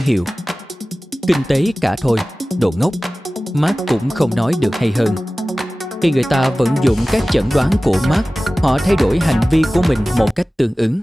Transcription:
0.06 F#3, closed hi-hat
0.17 closed hi-hat
0.27 A3, clap, closed hi-hat
0.38 F#3, closed hi-hat
0.49 F#3, clap, closed hi-hat
0.59 closed hi-hat
0.70 F#4, closed hi-hat
0.80 A3, closed hi-hat
0.91 F#3, closed hi-hat
1.02 closed hi-hat
1.12 C#4, closed hi-hat
1.23 F#3, closed hi-hat
1.34 F#3, clap, closed hi-hat
1.44 closed hi-hat
1.55 A3, closed hi-hat
1.66 F#3, closed hi-hat
1.76 F#3, closed hi-hat
1.87 closed hi-hat
1.97 F#4, closed hi-hat
2.08 A3, closed hi-hat
2.19 F#3, clap, closed hi-hat
2.29 closed hi-hat
2.40 C#4, closed hi-hat
2.51 F#3, closed hi-hat
2.61 F#3, closed hi-hat
2.72 closed hi-hat
2.83 A3, closed hi-hat
2.93 F#3, closed hi-hat
3.04 F#3, clap, closed hi-hat
3.15 closed hi-hat
3.25 F#4, closed hi-hat
3.36 A3, closed hi-hat
3.46 F#3, closed hi-hat
3.57 closed hi-hat
3.68 C#4, clap, closed hi-hat
3.78 F#3, closed hi-hat
3.89 F#3, clap, closed hi-hat
4.00 closed hi-hat
4.10 A3, closed hi-hat
4.21 F#3, closed hi-hat
4.32 F#3, closed hi-hat
4.42 closed hi-hat
4.53 F#4, closed hi-hat
4.63 A3, closed hi-hat
4.74 F#3, clap, closed hi-hat
4.85 closed hi-hat
4.95 C#4, closed hi-hat
5.06 F#3, closed hi-hat
5.17 F#3, closed hi-hat
5.27 closed hi-hat
5.38 A3, closed hi-hat
5.49 F#3, closed hi-hat
5.59 F#3, clap, closed hi-hat
5.70 closed hi-hat
5.80 F#4, closed hi-hat
5.91 A3, closed hi-hat
6.02 F#3, closed hi-hat
6.12 closed hi-hat
6.23 C#4, closed hi-hat
6.34 F#3, closed hi-hat
6.44 F#3, clap, closed hi-hat
6.55 closed hi-hat
6.66 A3, closed hi-hat
6.76 F#3, closed hi-hat
6.87 F#3, kick, closed hi-hat, crash, high woodblock
6.97 F#1, closed hi-hat
7.08 F#1 A3, clap, open hi-hat
7.19 F#1 F#3, closed hi-hat
7.29 F#3, kick, clap, closed hi-hat, high woodblock
7.40 F#1, closed hi-hat
7.51 F#1 F#4, open hi-hat
7.61 F#1 A3, closed hi-hat, high woodblock
7.72 F#3, kick, closed hi-hat
7.83 E1, closed hi-hat
7.93 F#1 C#4, open hi-hat
8.04 F#1 F#3, closed hi-hat, high woodblock
8.14 F#3, kick, clap, closed hi-hat
8.25 F#1, closed hi-hat
8.36 F#1 A3, open hi-hat
8.46 F#1 F#3, closed hi-hat, high woodblock
8.57 F#3, kick, closed hi-hat
8.68 F#1, closed hi-hat
8.78 F#1 F#4, open hi-hat, high woodblock
8.89 F#1 A3, closed hi-hat
9.00 F#3, kick, clap, closed hi-hat
9.10 F#1, closed hi-hat
9.21 F#1 C#4, open hi-hat, high woodblock
9.31 F#1 F#3, closed hi-hat
9.42 F#3, kick, closed hi-hat
9.53 E1, closed hi-hat
9.63 F#1 A3, open hi-hat, high woodblock
9.74 F#1 F#3, closed hi-hat
9.85 F#3, kick, clap, closed hi-hat
9.95 F#1, closed hi-hat, high woodblock
10.06 F#1 F#4, open hi-hat
10.17 F#1 A3, closed hi-hat
10.27 F#3, kick, closed hi-hat

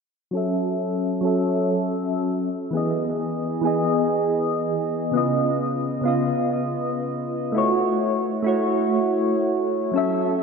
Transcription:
0.31 F#3 C#4 A4
0.37 E5
1.21 F#3 C#4
1.25 A4 E5
2.71 E3 B3 G#4
2.77 D#5
3.61 E3 B3 G#4
3.67 D#5
5.11 C#3 B3 F4
5.17 D#5
6.01 C#3 B3
6.05 F4 D#5
7.52 A3 E4
7.56 F#4 C#5
8.42 A3 E4 F#4
8.48 C#5
9.92 F#3 C#4
9.96 A4 E5

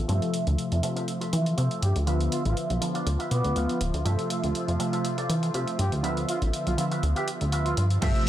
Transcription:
Already playing: A4 A5
0.08 G2 C3 F3 A3 F4 A4 C5 E5, closed hi-hat
0.22 closed hi-hat
0.34 muted clean electric guitar stroke, closed hi-hat
0.47 D2, closed hi-hat
0.58 closed hi-hat
0.72 F2, closed hi-hat
0.82 C3 F3 A3 E5, muted clean electric guitar stroke, closed hi-hat
0.96 F4 A4 C5 E5, closed hi-hat
1.08 closed hi-hat
1.21 F4 A4 C5 E5, closed hi-hat
1.33 E3, closed hi-hat
1.46 muted clean electric guitar stroke, closed hi-hat
1.57 C3 F4 A4 C5 E5, closed hi-hat
1.71 closed hi-hat
1.82 G2 G4, closed hi-hat
1.96 D2, closed hi-hat
2.06 D3 F3 B3 F4 B4 E5, closed hi-hat
2.21 closed hi-hat
2.32 F4, muted clean electric guitar stroke, closed hi-hat
2.45 A1 F4, closed hi-hat
2.57 closed hi-hat
2.70 B1, closed hi-hat
2.81 D3 F3 B3, muted clean electric guitar stroke, closed hi-hat
2.94 F4 B4 D5, closed hi-hat
3.07 D2, closed hi-hat
3.19 F4 B4 E5, closed hi-hat
3.31 B2 B3 D5, closed hi-hat
3.44 D2, muted clean electric guitar stroke, closed hi-hat
3.56 D2 F4 B4 E5 F5, closed hi-hat
3.69 closed hi-hat
3.81 D1, closed hi-hat
3.94 D2, closed hi-hat
4.05 G2 C3 F3 A3 F4 A4 C5 E5, closed hi-hat
4.19 closed hi-hat
4.30 muted clean electric guitar stroke, closed hi-hat
4.44 D2, closed hi-hat
4.55 closed hi-hat
4.68 F2, closed hi-hat
4.79 C3 F3 A3 E5, muted clean electric guitar stroke, closed hi-hat
4.93 F4 A4 C5 E5, closed hi-hat
5.05 closed hi-hat
5.17 F4 A4 C5 D5, closed hi-hat
5.30 E3, closed hi-hat
5.42 muted clean electric guitar stroke, closed hi-hat
5.54 C3 F4 A4 C5 E5, closed hi-hat
5.68 closed hi-hat
5.79 G2 G4, closed hi-hat
5.92 D2, closed hi-hat
6.03 D3 F3 B3 F4 B4 E5, closed hi-hat
6.17 closed hi-hat
6.28 F4, muted clean electric guitar stroke, closed hi-hat
6.42 A1, closed hi-hat
6.53 closed hi-hat
6.67 B1 F4, closed hi-hat
6.77 D3 F3 B3 F4 E5, muted clean electric guitar stroke, closed hi-hat
6.91 F4 B4 E5, closed hi-hat
7.03 D2, closed hi-hat
7.16 F4 G4 B4 E5, closed hi-hat
7.28 closed hi-hat
7.41 D2, muted clean electric guitar stroke, closed hi-hat
7.52 F4 B4 E5, closed hi-hat
7.65 F4, closed hi-hat
7.77 G2 F4, closed hi-hat
7.90 closed hi-hat
8.01 G2 C3 F3 A3 F4 A4 C5 E5, kick, closed hi-hat, crash, shaker
8.15 closed hi-hat

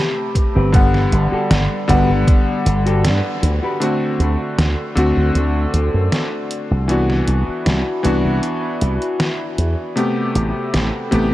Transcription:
Already playing: C3 A3 G4 A5 B5
0.35 muted clean electric guitar stroke, kick, closed hi-hat
0.55 G1 C4 G4 B4
0.72 D3 G3 B3 D5 F#5, kick, closed hi-hat
0.94 snare
1.12 G1, muted clean electric guitar stroke, closed hi-hat
1.32 F#4 G4 A4, muted slap bass stroke
1.50 G1, snare, closed hi-hat
1.88 G1 D3 G3 B3 F#4 G4 B4 F#5, kick, closed hi-hat
2.09 G1
2.28 kick, closed hi-hat
2.65 G1, muted clean electric guitar stroke, closed hi-hat
2.86 F#4 G4 A4, closed hi-hat
3.04 G2, snare, closed hi-hat
3.42 D2, muted clean electric guitar stroke, closed hi-hat
3.62 F#4 G4 B4
3.80 D3 A3 C4 F#4 A4 D5 F#5 C6, closed hi-hat
4.20 D2, closed hi-hat
4.58 D2, snare, closed hi-hat
4.95 D2 D3 A3 C4 F#4, closed hi-hat
5.17 D2
5.35 D2, closed hi-hat
5.74 D2, closed hi-hat
5.94 F#2
6.12 snare, closed hi-hat
6.51 closed hi-hat
6.71 C2
6.88 E3 B3 D4 F#4 E5 B5, closed hi-hat
7.10 snare
7.28 C2, closed hi-hat
7.48 muted slap bass stroke
7.66 C2, snare, closed hi-hat
8.03 C2 E3 B3 D4 F#4, closed hi-hat
8.25 C2
8.43 closed hi-hat
8.81 C2, closed hi-hat
9.02 closed hi-hat
9.20 snare, closed hi-hat
9.58 E2, closed hi-hat
9.96 C3 A3 B3 G4 A4 G5 B5, closed hi-hat
10.35 A1, closed hi-hat
10.74 A1, snare, closed hi-hat
11.11 A1 C3 A3 B3 G4, closed hi-hat

